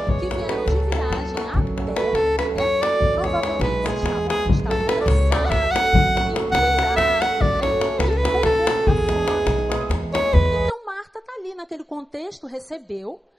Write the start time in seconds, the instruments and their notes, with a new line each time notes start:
Already playing: hammered dulcimer E3 G#3, alto saxophone D5
0.07 upright bass F#2, alto saxophone C#5, davul low
0.20 davul high
0.30 hammered dulcimer F#3 A3 C#4 F#4, davul high
0.40 davul high
0.49 hammered dulcimer F#3 A3 C#4 F#4, alto saxophone B4, davul high
0.66 upright bass C#2, alto saxophone A4, davul high
0.80 davul high
0.91 hammered dulcimer F#3 A3 C#4 F#4, davul high
1.02 davul high
1.10 upright bass F#2, davul high
1.25 davul high
1.34 hammered dulcimer F#3 A3 C#4 F#4, davul high
1.54 upright bass F#2, davul low
1.67 davul high
1.76 hammered dulcimer F#3 A3 C#4 F#4, davul high
1.87 davul high
1.94 hammered dulcimer F#3 A3 C#4 F#4, alto saxophone B4, davul high
2.13 upright bass C#2, alto saxophone A4, davul high
2.27 davul high
2.37 hammered dulcimer F#3 A3 C#4 F#4, alto saxophone B4, davul high
2.49 davul high
2.56 upright bass F#2, alto saxophone C#5, davul high
2.70 davul high
2.81 hammered dulcimer F#3 A3 C#4 F#4, alto saxophone D5, davul high
3.01 upright bass E2, davul low
3.13 alto saxophone D5, davul high
3.21 hammered dulcimer G#3 B3 E4 G#4, alto saxophone C#5, davul high
3.34 davul high
3.39 hammered dulcimer G#3 B3 E4 G#4
3.43 davul high
3.60 upright bass B1, alto saxophone B4, davul high
3.74 davul high
3.83 hammered dulcimer G#3 B3 E4 G#4, davul high
3.88 alto saxophone G#4
3.96 davul high
4.02 upright bass E2, davul high
4.18 davul high
4.26 hammered dulcimer G#3 B3 E4 G#4, alto saxophone G#4
4.30 davul high
4.46 upright bass F#2, davul low
4.60 davul high
4.68 hammered dulcimer A3 C#4 F#4 A4, alto saxophone A4, davul high
4.80 davul high
4.87 hammered dulcimer A3 C#4 F#4 A4, alto saxophone B4, davul high
4.98 alto saxophone D5, davul high
5.06 upright bass C#2, alto saxophone C#5, davul high
5.30 hammered dulcimer A3 C#4 F#4 A4, alto saxophone D5, davul high
5.45 alto saxophone F#5
5.49 upright bass F#2, alto saxophone E5, davul high, davul low
5.64 davul high
5.71 hammered dulcimer A3 C#4 F#4, alto saxophone F#5
5.75 hammered dulcimer A4, davul high
5.86 davul high
5.93 upright bass F#2, davul low
6.07 davul high
6.15 hammered dulcimer A3 C#4 F#4 A4, davul high
6.27 davul high
6.33 hammered dulcimer A3 C#4 F#4 A4, davul high
6.52 upright bass C#2, alto saxophone F#5, davul high
6.67 davul high
6.76 hammered dulcimer A3 C#4 F#4 A4, davul high
6.89 davul high
6.96 upright bass F#2, alto saxophone E5, davul high
7.10 davul high
7.20 hammered dulcimer A3 C#4 F#4 A4, alto saxophone F#5, davul high
7.41 upright bass F#2, alto saxophone D5, davul low
7.61 hammered dulcimer A3 C#4 F#4 A4, alto saxophone C#5, davul high
7.73 davul high
7.81 hammered dulcimer A3 C#4 F#4 A4, davul high
7.99 upright bass C#2, alto saxophone B4, davul high
8.09 alto saxophone A4
8.13 davul high
8.17 alto saxophone B4
8.23 hammered dulcimer A3 C#4 F#4 A4, davul high
8.35 davul high
8.43 upright bass B1, alto saxophone A4, davul high
8.55 davul high
8.66 hammered dulcimer A3 C#4 F#4 A4, davul high
8.87 upright bass E2, alto saxophone G#4, davul low
8.98 davul high
9.08 hammered dulcimer G#3 B3 E4 G#4, davul high
9.19 davul high
9.26 hammered dulcimer G#3 B3 E4 G#4, davul high
9.46 upright bass B1, davul high
9.59 davul high
9.68 hammered dulcimer G#3 B3 E4 G#4, davul high
9.81 davul high
9.89 upright bass E2, davul high
10.03 davul high
10.12 hammered dulcimer G#3 B3 E4 G#4, alto saxophone C#5, davul high
10.33 upright bass E2, alto saxophone B4, davul low
10.45 davul high
10.54 hammered dulcimer G#3 B3 E4 G#4
10.65 davul high